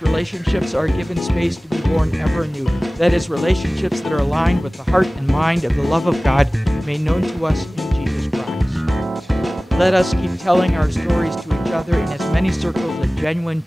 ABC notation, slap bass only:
X:1
M:4/4
L:1/16
Q:1/4=109
K:Dmix
V:1 name="Slap bass" clef=bass
D,, z2 D,, z2 F,, z2 =F,,2 z2 ^F,, E,, _E,, | D,, z2 C,, z2 D,, z3 D,,2 z2 C,, _E,, | D,, z2 D,, z2 F,, z2 D,,2 z2 D, z A,, | D,, z2 F,, z2 F,, z3 D,,2 z2 C,, _E,, |
D,, z2 D,, z2 F,, z2 =F,,2 z2 ^F,, E,, _E,, | D,, z2 C,, z2 D,, z3 D,,2 z2 C,, _E,, |]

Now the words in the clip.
relationships are given space to be born ever anew. That is, relationships that are aligned with the heart and mind of the love of God made known to us in Jesus Christ. Let us keep telling our stories to each other in as many circles of genuine